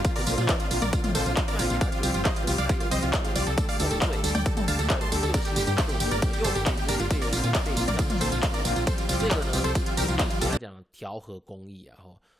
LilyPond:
<<
  \new Staff \with { instrumentName = "Supersaw synth" } { \time 4/4 \key bes \major \tempo 4 = 136 f'16 <bes' d''>16 f'16 f'16 <bes' d''>16 f'16 f'16 <bes' d''>16 f'16 f'16 <a' c''>16 f'16 f'16 <bes' d''>16 f'16 f'16 | <d'' f''>16 f'16 f'16 f'16 <c'' ees''>16 f'16 f'16 <d'' f''>16 f'16 f'16 <c'' ees''>16 f'16 f'16 f'16 <f' d''>16 a'16 | a'16 <d'' f''>16 a'16 a'16 <d'' f''>16 a'16 a'16 <d'' g''>16 a'16 a'16 <f'' a''>16 a'16 a'16 <a'' c'''>16 a'16 a'16 | <bes' d''>16 g'16 g'16 g'16 <a' c''>16 g'16 g'16 <bes' d''>16 g'16 g'16 <a' c''>16 g'16 g'16 g'16 <d' bes'>16 f'16 |
f'16 <bes' d''>16 f'16 f'16 <bes' d''>16 f'16 f'16 <bes' d''>16 f'16 f'16 <a' c''>16 f'16 f'16 <bes' d''>16 f'16 f'16 | <a' c''>16 f'16 f'16 f'16 <g' bes'>16 f'16 f'16 <a' c''>16 f'16 f'16 <g' bes'>16 f'16 f'16 f'16 <f' a'>16 d'16 | }
  \new Staff \with { instrumentName = "String section" } { \time 4/4 \key bes \major <d bes c' f'>8 <d bes c' f'>8 <d bes c' f'>8 <d bes c' f'>8 <d bes c' f'>8 <d bes c' f'>8 <d bes c' f'>8 <d bes c' f'>8 | <f g c' g'>8 <f g c' g'>8 <f g c' g'>8 <f g c' g'>8 <f g c' g'>8 <f g c' g'>8 <f g c' g'>8 <f g c' g'>8 | <d g a g'>8 <d g a g'>8 <d g a g'>8 <d g a g'>8 <d g a g'>8 <d g a g'>8 <d g a g'>8 <d g a g'>8 | <d g bes g'>8 <d g bes g'>8 <d g bes g'>8 <d g bes g'>8 <d g bes g'>8 <d g bes g'>8 <d g bes g'>8 <d g bes g'>8 |
<d bes c' f'>8 <d bes c' f'>8 <d bes c' f'>8 <d bes c' f'>8 <d bes c' f'>8 <d bes c' f'>8 <d bes c' f'>8 <d bes c' f'>8 | <f g c' g'>8 <f g c' g'>8 <f g c' g'>8 <f g c' g'>8 <f g c' g'>8 <f g c' g'>8 <f g c' g'>8 <f g c' g'>8 | }
  \new Staff \with { instrumentName = "FM bass" } { \clef bass \time 4/4 \key bes \major r8 bes,,16 bes,16 r8 bes,,16 bes,,16 r8 bes,,16 bes,,16 r8 bes,,16 bes,,16 | r8 c,16 g,,16 r8 c,16 c,16 r8 c,16 c,16 r8 c,16 c,16 | r8 d,16 d,,16 r8 d,16 d,16 r8 d,16 d,16 r8 d,16 d,16 | r8 g,,16 g,16 r8 g,,16 g,,16 r8 g,,16 g,,16 r8 g,,16 g,,16 |
r8 bes,,16 bes,16 r8 bes,,16 bes,,16 r8 bes,,16 bes,,16 r8 bes,,16 bes,,16 | r8 c,16 g,,16 r8 c,16 c,16 r8 c,16 c,16 r8 c,16 c,16 | }
  \new DrumStaff \with { instrumentName = "Drums" } \drummode { \time 4/4 <hh bd tamb>16 <hho tamb>16 <hho tamb>16 <hh tamb>16 <hc hh bd tamb>16 <hh tamb>16 <hho tamb>16 <hh tamb toml>16 <hh bd tamb>16 <hh tamb toml>16 <hho tamb>16 <hh tamb>16 <hc hh bd tamb>16 <hh tamb>16 <hho tamb>16 <hh tamb>16 | <hh bd tamb>16 <hh tamb>16 <hho tamb>16 <hh tamb>16 <hc hh bd tamb>16 <hh tamb>16 <hho tamb>16 <hh tamb>16 <hh bd tamb>16 <hh tamb>16 <hho tamb>16 <hh tamb>16 <hc hh bd tamb>16 <hh tamb>16 <hho tamb>16 <hh tamb>16 | <hh bd tamb>16 <hho tamb>16 <hho tamb>16 <hh tamb>16 <hc hh bd tamb>16 <hh tamb>16 <hho tamb>16 <hh tamb toml>16 <hh bd tamb>16 <hh tamb toml>16 <hho tamb>16 <hh tamb>16 <hc hh bd tamb>16 <hh tamb>16 <hho tamb>16 <hh tamb>16 | <hh bd cymr tamb>16 <hh tamb>16 <hho tamb>16 <hh tamb>16 <hc hh bd cymr tamb>16 <hh tamb>16 <hho tamb>16 <hh tamb>16 <hh bd cymr tamb>16 <hh tamb>16 <hho tamb>16 <hh tamb>16 <hc hh bd cymr tamb>16 <hh tamb>16 <hho tamb>16 <hh tamb>16 |
<hh bd cymr tamb>16 <hho tamb>16 <hho tamb>16 <hh tamb>16 <hc hh bd cymr tamb>16 <hh tamb>16 <hho tamb>16 <hh tamb toml>16 <hh bd cymr tamb>16 <hh tamb toml>16 <hho tamb>16 <hh tamb>16 <hc hh bd cymr tamb>16 <hh tamb>16 <hho tamb>16 <hh tamb>16 | <hh bd cymr tamb>16 <hh tamb>16 <hho tamb>16 <hh tamb>16 <hc hh bd cymr tamb>16 <hh tamb>16 <hho tamb>16 <hh tamb>16 <hh bd cymr tamb>16 <hh tamb>16 <hho tamb>16 <hh tamb>16 <hc hh bd cymr tamb>16 <hh tamb>16 <hho tamb>16 <hh tamb>16 | }
>>